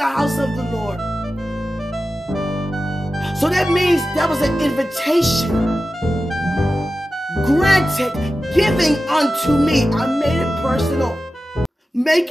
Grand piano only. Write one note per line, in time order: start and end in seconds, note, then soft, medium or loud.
0.15 2.19 A1 soft
0.15 2.19 A2 soft
0.15 2.18 E3 soft
0.15 2.19 A3 soft
0.15 2.20 C4 soft
0.15 2.20 A4 soft
2.28 4.31 G1 soft
2.28 4.31 G2 soft
2.28 4.30 D3 soft
2.28 4.31 G3 soft
2.28 4.31 B3 soft
2.28 4.32 G4 soft
4.41 4.64 A1 medium
4.41 4.64 A2 medium
4.41 4.64 E3 medium
4.41 4.64 A3 soft
4.41 4.64 C4 soft
4.41 4.64 A4 medium
5.23 5.45 E1 soft
5.23 5.45 E2 soft
5.23 5.45 E3 soft
5.23 5.45 A3 soft
5.23 5.45 C4 soft
5.23 5.46 A4 soft
5.49 5.72 A1 medium
5.49 5.72 A2 medium
5.49 5.72 E3 medium
5.49 5.72 A3 medium
5.49 5.72 C4 medium
5.49 5.72 A4 medium
6.02 6.25 E1 soft
6.02 6.25 E2 soft
6.02 6.25 E3 soft
6.02 6.25 A3 soft
6.02 6.25 C4 soft
6.02 6.25 A4 soft
6.36 6.43 E2 soft
6.44 6.50 F2 medium
6.50 6.57 F#2 medium
6.57 6.79 G1 medium
6.57 6.79 G2 medium
6.57 6.79 D3 medium
6.57 6.79 G3 soft
6.57 6.79 B3 medium
6.57 6.79 G4 medium
7.36 7.58 D2 soft
7.36 7.58 D3 soft
7.36 7.58 G3 soft
7.36 7.58 B3 soft
7.36 7.58 G4 soft
7.61 7.84 G1 medium
7.61 7.84 G2 medium
7.61 7.84 D3 medium
7.61 7.84 G3 medium
7.61 7.84 B3 medium
7.61 7.84 G4 medium
8.14 8.37 D2 soft
8.14 8.37 D3 soft
8.14 8.37 G3 soft
8.14 8.37 B3 soft
8.14 8.37 G4 soft
8.48 8.54 F#1 soft
8.54 8.61 G1 medium
8.60 8.67 G#1 medium
8.66 8.89 A1 medium
8.66 8.89 A2 medium
8.66 8.89 E3 medium
8.66 8.89 B3 medium
8.66 8.89 C4 medium
8.66 8.90 A4 medium
9.44 9.68 E1 medium
9.44 9.68 E2 soft
9.44 9.67 E3 soft
9.44 9.67 B3 soft
9.44 9.68 C4 soft
9.44 9.67 A4 soft
9.71 9.94 A1 medium
9.71 9.94 A2 medium
9.71 9.94 E3 medium
9.71 9.94 B3 medium
9.71 9.94 C4 medium
9.71 9.94 A4 medium
10.24 10.47 E1 soft
10.24 10.47 E2 soft
10.24 10.47 E3 soft
10.24 10.47 B3 soft
10.24 10.47 C4 soft
10.24 10.47 A4 soft
10.57 10.64 C#2 soft
10.65 10.71 D2 medium
10.71 10.78 D#2 medium
10.77 11.00 E2 medium
10.77 11.00 E3 medium
10.77 11.00 G#3 medium
10.77 11.00 B3 medium
10.77 11.00 G#4 medium
11.56 11.65 B1 soft
11.56 11.65 B2 soft
11.56 11.65 E3 soft
11.56 11.65 G#3 soft
11.56 11.65 B3 soft
11.56 11.65 G#4 soft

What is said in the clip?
house of the Lord. So that means that was an invitation granted, giving unto me. I made it personal. Make